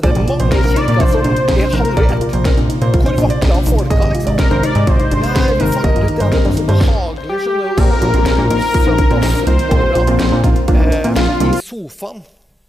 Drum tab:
CC |----------------|----------------|----------------|----------------|
HH |xxxxxxxxxxxxxxxx|xxxxxxxxxxxxxxxx|xxxxxxxxxxxxxxxx|xxxxxxxx--------|
SD |----o-------o---|----o-------o---|----o-------o---|----o---o-------|
BD |o---o---o---o---|o---o---o---o---|o---o---o---o---|o---o---o-------|

CC |x---------------|----------------|
HH |x-xxx-xxx-xxx-xx|x-xxx-xxx-xxx-xx|
SD |----o-------o---|----o-------o---|
BD |o-------o-o-----|o-----o-o-------|